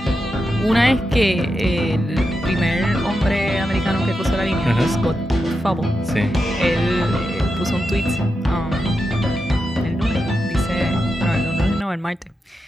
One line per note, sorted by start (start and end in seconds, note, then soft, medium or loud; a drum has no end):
0.00 0.82 G4 loud
0.06 0.27 E1 medium
0.06 0.87 E3 medium
0.06 0.86 G3 medium
0.06 0.85 B3 medium
0.06 0.85 E4 loud
0.06 0.84 B4 loud
0.06 kick loud
0.06 floor tom medium
0.33 0.93 E1 medium
0.33 floor tom medium
0.46 mid tom medium
0.73 mid tom medium
0.84 1.63 E3 medium
0.84 1.64 G3 medium
0.84 1.64 B3 medium
0.84 1.65 E4 medium
0.84 1.66 B4 medium
0.84 floor tom loud
1.12 1.92 E2 loud
1.12 kick loud
1.12 floor tom medium
1.38 floor tom medium
1.63 2.15 E3 medium
1.63 2.16 G3 medium
1.63 2.17 B3 medium
1.63 2.18 E4 medium
1.63 2.18 B4 medium
1.63 kick medium
1.78 floor tom medium
1.91 mid tom medium
2.16 2.37 E1 medium
2.16 2.98 E3 loud
2.16 2.97 G3 loud
2.16 2.96 B3 loud
2.16 2.95 E4 loud
2.16 2.95 B4 loud
2.16 2.30 D6 loud
2.16 kick loud
2.16 floor tom medium
2.32 2.44 B5 loud
2.43 3.03 E1 medium
2.43 2.57 A5 loud
2.43 floor tom medium
2.56 2.71 A5 medium
2.56 mid tom medium
2.71 2.83 G5 medium
2.82 2.98 E5 loud
2.82 mid tom medium
2.95 3.73 E3 medium
2.95 3.73 G3 medium
2.95 3.74 B3 medium
2.95 3.75 E4 medium
2.95 3.76 B4 medium
2.95 3.09 D5 medium
2.95 floor tom loud
3.10 3.22 B4 medium
3.21 4.01 E2 loud
3.21 3.35 A4 loud
3.21 kick loud
3.21 floor tom medium
3.35 3.47 G4 medium
3.48 5.01 E4 loud
3.48 floor tom medium
3.73 4.24 E3 medium
3.73 4.25 G3 medium
3.73 4.26 B3 medium
3.73 4.26 E4 medium
3.73 4.27 B4 medium
3.73 kick medium
3.86 floor tom medium
3.99 mid tom medium
4.25 4.46 E1 medium
4.25 5.05 E3 medium
4.25 5.05 G3 loud
4.25 5.04 B3 loud
4.25 5.03 E4 loud
4.25 5.03 B4 loud
4.25 kick loud
4.25 floor tom medium
4.52 5.13 E1 medium
4.52 floor tom medium
4.79 snare medium
4.92 mid tom medium
5.03 5.81 E3 medium
5.03 5.82 G3 medium
5.03 5.83 B3 medium
5.03 5.83 E4 medium
5.03 5.84 B4 medium
5.03 floor tom loud
5.30 6.11 E2 medium
5.30 kick loud
5.30 snare medium
5.44 snare medium
5.69 high tom medium
5.81 6.33 E3 medium
5.81 6.34 G3 medium
5.81 6.35 B3 medium
5.81 6.36 E4 medium
5.81 6.36 B4 medium
5.81 mid tom medium
6.09 floor tom medium
6.21 floor tom medium
6.34 6.55 E1 medium
6.34 7.15 E3 medium
6.34 7.14 G3 medium
6.34 7.14 B3 medium
6.34 7.13 E4 loud
6.34 7.12 B4 loud
6.34 6.51 D6 loud
6.34 kick loud
6.34 floor tom medium
6.34 crash loud
6.51 6.62 B5 loud
6.61 7.22 E1 medium
6.61 6.75 A5 medium
6.61 floor tom medium
6.74 6.90 G5 medium
6.74 mid tom medium
6.90 7.14 E5 medium
7.00 mid tom medium
7.12 7.91 E3 medium
7.12 7.92 G3 medium
7.12 7.93 B3 medium
7.12 7.94 E4 medium
7.12 7.95 B4 medium
7.12 floor tom medium
7.17 8.17 E5 loud
7.40 8.20 E2 loud
7.40 kick loud
7.40 floor tom medium
7.66 floor tom medium
7.92 8.45 E3 medium
7.92 8.46 G3 medium
7.92 8.47 B3 medium
7.92 8.47 E4 medium
7.92 8.48 B4 medium
7.92 kick medium
8.06 floor tom medium
8.19 mid tom medium
8.45 8.65 E1 loud
8.45 9.27 E3 medium
8.45 9.26 G3 loud
8.45 9.25 B3 medium
8.45 9.24 E4 loud
8.45 9.23 B4 loud
8.45 kick loud
8.45 floor tom medium
8.71 9.32 E1 medium
8.71 8.86 E5 loud
8.71 floor tom medium
8.85 8.98 G5 medium
8.85 mid tom medium
8.99 9.11 A5 medium
9.11 9.23 D6 medium
9.11 mid tom medium
9.23 10.03 G3 medium
9.23 10.04 B3 medium
9.23 10.04 E4 medium
9.23 10.05 B4 medium
9.23 9.36 B5 loud
9.23 floor tom loud
9.27 10.02 E3 medium
9.36 9.49 D6 medium
9.50 10.30 E2 medium
9.50 9.76 B5 loud
9.50 kick loud
9.50 floor tom medium
9.76 floor tom medium
10.02 10.53 E3 medium
10.02 10.54 G3 medium
10.02 10.55 B3 medium
10.02 10.56 E4 medium
10.02 10.57 B4 medium
10.02 10.15 E5 loud
10.02 kick medium
10.15 10.29 G5 medium
10.15 floor tom medium
10.28 10.55 A5 medium
10.28 mid tom medium
10.54 10.75 E1 loud
10.54 11.36 E3 loud
10.54 11.35 G3 loud
10.54 11.35 B3 medium
10.54 11.34 E4 loud
10.54 11.33 B4 medium
10.54 11.80 E5 loud
10.54 kick loud
10.54 floor tom medium
10.80 11.41 E1 medium
10.80 floor tom loud
10.94 mid tom medium
11.21 mid tom medium
11.33 11.80 E3 medium
11.33 11.80 G3 medium
11.33 11.80 B3 medium
11.33 11.80 E4 medium
11.33 11.80 B4 loud
11.33 floor tom loud
11.60 11.80 E2 loud
11.60 kick loud
11.60 floor tom medium